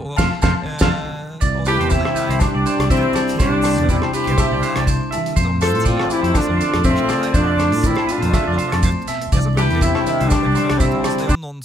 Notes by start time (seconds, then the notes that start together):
0.17 F2 C3 F3 A3 A4 C5 F5, kick, snare, low agogo, maracas
0.42 F2 C3 F3 A3 A4 C5 F5, kick, snare, low agogo, maracas
0.79 F2 C3 F3 A3 A4 C5 F5, kick, snare, low agogo, maracas
1.41 C2 C3 E4 D5, kick, closed hi-hat, maracas
1.65 G3 E4 G4 B4, cross-stick, closed hi-hat, low agogo, maracas
1.79 E2 C5, closed hi-hat
1.90 B3 C4 E4 G4 E5, kick, closed hi-hat, maracas
2.04 D4 E5, cross-stick, low agogo
2.16 muted clean electric guitar stroke, closed hi-hat, maracas
2.29 C2 C5, closed hi-hat
2.39 G3 D4 G4, kick, cross-stick, closed hi-hat, low agogo, maracas
2.55 C2 D5
2.66 D4 C5, closed hi-hat, maracas
2.78 C2 D5, cross-stick, closed hi-hat, low agogo
2.89 G3 C4 E4 E5, kick, closed hi-hat, maracas
3.14 G3 D5, cross-stick, closed hi-hat, low agogo, maracas
3.29 closed hi-hat
3.39 C2 C3 G3 D4 E4 G4 C5, kick, closed hi-hat, maracas
3.53 C5
3.64 G3 C5, cross-stick, closed hi-hat, low agogo, maracas
3.78 E2 D5, closed hi-hat
3.89 C4 D4 E4 G4 D5, kick, closed hi-hat, maracas
4.02 C5, cross-stick, low agogo
4.13 D4 E4 G4 B4 C5, closed hi-hat, maracas
4.27 C2 C5, closed hi-hat
4.38 G3 E5, kick, cross-stick, closed hi-hat, low agogo, maracas
4.51 C2 D5
4.62 D4 C5, closed hi-hat, maracas
4.76 C2 D5, cross-stick, closed hi-hat, low agogo
4.86 E4 C5, kick, closed hi-hat, maracas
5.11 G3 E5, closed hi-hat, low agogo, maracas
5.26 closed hi-hat
5.36 F2 F3 A3 C4 F4 C5, kick, closed hi-hat, maracas
5.61 A3 F4 A4 C5, cross-stick, closed hi-hat, low agogo, maracas
5.75 A2 C5, closed hi-hat
5.85 C4 F4 A4 D5, kick, closed hi-hat, maracas
5.97 D5, cross-stick, low agogo
6.10 C4 E4 G4, closed hi-hat, maracas
6.22 F2 C5, closed hi-hat
6.34 A3 D4 F4, kick, cross-stick, closed hi-hat, low agogo, maracas
6.47 F2 D5
6.57 C4 C5
6.61 closed hi-hat, maracas
6.72 F2 D5, cross-stick, closed hi-hat, low agogo
6.84 A3 C4 F4 E5, kick, closed hi-hat, maracas
7.08 A3 D5, cross-stick, closed hi-hat, low agogo, maracas
7.23 closed hi-hat
7.33 F2 A3 D4 F4 C5, kick, closed hi-hat, maracas
7.37 F4
7.47 D5
7.58 A3 C5, cross-stick, closed hi-hat, low agogo, maracas
7.72 A2 D5, closed hi-hat
7.83 C4 E4 A4 D5, kick, closed hi-hat, maracas
7.87 C4
7.97 C5, cross-stick, low agogo
8.07 C4 F4 B4, closed hi-hat, maracas
8.12 D4 A4
8.21 F2 C5, closed hi-hat
8.32 A3 E5, kick, cross-stick, closed hi-hat, low agogo, maracas
8.47 F2 D5
8.58 C4 C5, closed hi-hat, maracas
8.72 F2 D5, cross-stick, closed hi-hat, low agogo
8.83 A2 C5, kick, closed hi-hat, maracas
9.07 B2 E5, closed hi-hat, low agogo, maracas
9.21 closed hi-hat
9.32 C2 C3 E3 D4 E4 D5, muted clean electric guitar stroke, kick, closed hi-hat, maracas
9.57 G3 E4 G4 B4, cross-stick, closed hi-hat, low agogo, maracas
9.70 E2, muted clean electric guitar stroke, closed hi-hat
9.81 C4 D4 E4 G4 E5, kick, closed hi-hat, maracas
9.95 E5, cross-stick, low agogo
10.05 D4, closed hi-hat, maracas
10.21 C2 C5, closed hi-hat
10.28 G3 D4 G4, kick, maracas
10.32 cross-stick, closed hi-hat, low agogo
10.45 C2 D5
10.55 D4 C5, closed hi-hat, maracas
10.69 C2 D5, cross-stick, closed hi-hat, low agogo
10.76 G3 C4 E4, kick, closed hi-hat
10.80 E5, muted clean electric guitar stroke, maracas
11.04 D5, cross-stick, closed hi-hat, low agogo, maracas
11.18 closed hi-hat
11.26 C2 C3 D4 G4, muted clean electric guitar stroke, kick, closed hi-hat, maracas
11.30 G3 C5